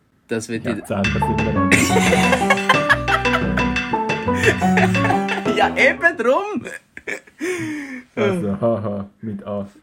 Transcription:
1.04 D2, high conga, high timbale
1.21 A3 A4 A5, high conga
1.38 high conga, high timbale
1.55 F#2 C#4 C#5 C#6, high conga
1.72 high conga, low conga, high timbale
1.89 F#3 F#4 F#5, high conga, low conga
2.06 E2, high conga, high timbale, low timbale
2.23 B3 B4 B5, high conga, high timbale
2.40 G3 G4 G5, high conga
2.57 high conga, high timbale
2.74 D4 D5 D6, high conga, high timbale
2.90 B1, high conga
3.08 G4 G5 G6, high conga, high timbale
3.24 B3 B4 B5, high conga, high timbale
3.41 B1, high conga, low timbale
3.58 B3 B4 B5, high conga, high timbale
3.75 high conga, high timbale
3.92 A3 A4 A5, high conga
4.09 high conga, high timbale
4.26 F#2 B3 B4 B5, high conga
4.43 high conga, low conga, high timbale
4.60 F#3 F#4 F#5, high conga
4.77 A1, high conga, high timbale
4.94 C#4 C#5 C#6, high conga, high timbale
5.11 G3 G4 G5, high conga
5.29 high conga, high timbale
5.45 E4 E5 E6, high conga, high timbale
5.62 E2, high conga, high timbale
5.79 G4 G5 G6, high conga, high timbale
5.96 B1 C#4 C#5 C#6, high conga
6.13 A1, high conga, low timbale
6.30 E4 E5 E6, high conga, low timbale

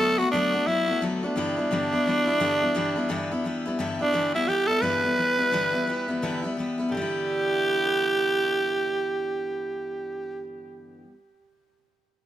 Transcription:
Already playing: D3 A4
0.00 F#3 A3 B3 F#4
0.18 B3 F#4
0.22 A3
0.31 D3 F#3 A3 B3 D4 F#4
0.54 A3 B3 F#4
0.67 F#3 A3 B3 E4 F#4
0.87 A3 B3 F#4
1.01 D3 F#3 A3 B3 F#4
1.23 A3 B3 D4 F#4
1.36 G2 D3 E3 G3 B3 E4
1.57 E3 G3 B3 E4
1.71 G2 D3 E3 G3 B3 E4
1.92 E3 G3 B3 E4
2.06 E3 G3 B3 E4
2.27 E3 G3 B3 E4
2.40 G2 D3 E3 G3 B3 E4
2.61 E3 G3 B3 E4
2.74 G2 D3 E3 G3 B3 E4
2.95 E3 G3 B3 E4
3.09 G2 D3 E3 G3 B3 E4
3.31 E3 G3 B3 E4
3.44 E3 G3 B3 E4
3.65 E3 G3 B3 E4
3.79 G2 D3 E3 G3 B3 E4
3.99 E3 G3 B3 D4 E4
4.13 G2 D3 E3 G3 B3 E4
4.34 E3 G3 B3 E4
4.47 E3 G3 B3 E4 G4
4.67 G3 B3 E4 A4
4.71 E3
4.81 G2 D3 E3 G3 B3 E4 B4
5.03 E3 G3 B3 E4
5.16 E3 G3 B3 E4
5.37 E3 G3 B3 E4
5.52 G2 D3 E3 G3 B3 E4
5.72 E3 G3 B3 E4
5.87 E3 G3 B3 E4
6.08 E3 G3 B3 E4
6.22 G2 D3 E3 G3 B3 E4
6.42 E3 G3 B3 E4
6.57 E3 G3 B3 E4
6.78 E3 G3 B3 E4
6.89 G2 D3 G4
6.95 E3 G3
6.99 B3 E4

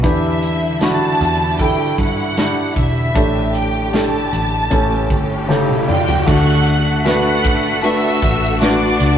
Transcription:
Already playing: D3
0.03 E2 E3 G3 D4 E4 G4 E5, kick, closed hi-hat
0.43 closed hi-hat
0.81 D4 E4 F#4 A5, snare, closed hi-hat
1.21 E2, closed hi-hat
1.59 D4 E4 A4 G5, kick, closed hi-hat
1.98 G2 F#5, kick, closed hi-hat
2.37 D4 E4 G4, snare, closed hi-hat
2.76 E1 E5, kick, closed hi-hat
3.14 A1 A2 A3 D4 G4 A4, kick, closed hi-hat, riser
3.54 G5, closed hi-hat
3.92 D4 G4 A4 A5, snare, closed hi-hat
4.33 A1, closed hi-hat
4.71 A1 A2 C#3 A3 C#4 G4 A4, kick, closed hi-hat
5.10 G1, kick, closed hi-hat
5.49 C#3 G4 A4 A5, snare
5.69 high tom
5.88 G4 D5 G5, mid tom
6.08 floor tom
6.26 D2 D3 A3 D4 F#4 A4 F#5 F#6, kick, crash
6.67 ride
7.05 A3 D4 F#4 B4 F#5 F#6, snare, ride
7.45 A1, kick, ride
7.82 A3 D4 F#4 B4 E5 E6, ride
8.22 A1, kick, ride
8.60 A3 D4 F#4 B4 D5 D6, snare, ride
9.00 C#2, snare, ride

